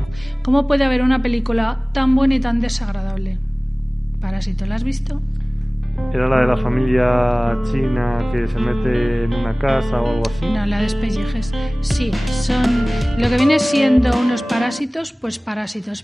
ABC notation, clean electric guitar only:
X:1
M:4/4
L:1/8
Q:"Swing 16ths" 1/4=81
K:Dm
V:1 name="Clean electric guitar"
z8 | z8 | C A, D C A, D C A, | D C A, D C A, D C |
D C A, D C A, D C |]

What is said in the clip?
¿Cómo puede haber una película tan buena y tan desagradable? Parásito, ¿la has visto? ¿Era la de la familia china que se mete en una casa o algo así? No, la de Espellejes. Sí, son lo que viene siendo unos parásitos, pues parásitos.